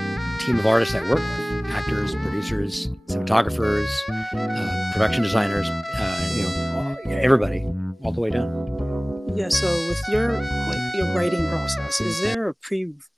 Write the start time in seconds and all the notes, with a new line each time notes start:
Already playing: G2 E3 G3 A#3 C4 G4 A#4
0.16 A#1 A#4
0.40 muted fretless electric bass stroke
0.53 G2 G4
0.77 muted fretless electric bass stroke
0.89 A#1
1.02 A#4
1.12 A#1 C3 F3 A#3 D#4 G#4
1.37 C3 F3 A#3 D#4 G#4
1.50 A#1
1.63 G#4
1.86 C2 C3 F3 A#3 D#4 G4
2.11 C#2 F3 A3 B3 C#4 A4
2.49 G#1
2.73 muted fretless electric bass stroke
2.85 B1
2.97 muted fretless electric bass stroke
3.08 F#2 G#3 C#4 F#4 B4 D#5
3.46 D#2
3.62 C#5
3.72 C#2
4.08 A2 F#5
4.22 muted fretless electric bass stroke
4.32 A2 G#3 C#4 F#4 B4 E5 F#5
4.49 F#5
4.70 F#2
4.95 F#2
5.05 E2 G#3 C#4 F#4 B4 E5
5.20 E5, muted fretless electric bass stroke
5.32 G#2
5.45 muted fretless electric bass stroke
5.56 E2
5.84 E5
5.93 B1
6.06 muted fretless electric bass stroke
6.19 E2
6.30 G#3 C#4 F#4 B4 E5
6.55 E2
6.80 C#3
6.92 muted fretless electric bass stroke
7.05 B1 G#3 C#4 F#4 B4 E5
7.42 A1
7.67 F#2
8.04 E2
8.18 muted fretless electric bass stroke
8.29 E2 G#3 C#4 F#4 B4 E5
8.67 B1
8.79 C#2 G#3 C#4 F#4 B4 D#5
9.17 muted fretless electric bass stroke
9.28 F#2
9.41 muted fretless electric bass stroke
9.52 C#2 C#5
9.90 G#1
10.02 F#5, muted fretless electric bass stroke
10.14 C#2
10.26 G#3 C#4 F#4 B4 E5 F#5
10.40 F#5
10.51 C#2
10.76 B2
10.87 muted fretless electric bass stroke
11.01 F#2 G#3 C#4 F#4 B4 C#5
11.17 E5
11.39 D#2
11.63 C#2
11.78 C#5
12.00 A2
12.12 muted fretless electric bass stroke
12.24 A2 G#3 C#4 F#4 B4 F#5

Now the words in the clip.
team of artists I work with, actors, producers, cinematographers, uh, production designers, uh, you know, everybody all the way down. Yeah. So with your like your writing process, is there a pre